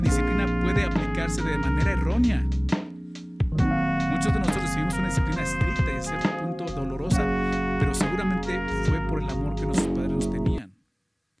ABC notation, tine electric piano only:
X:1
M:4/4
L:1/8
Q:"Swing 16ths" 1/4=68
K:Ebdor
V:1 name="Tine electric piano"
[F,B,C=DA]8 | [E,G,B,CEf]8 | [G,B,DAf]6 [G,B,D_FA]2 |]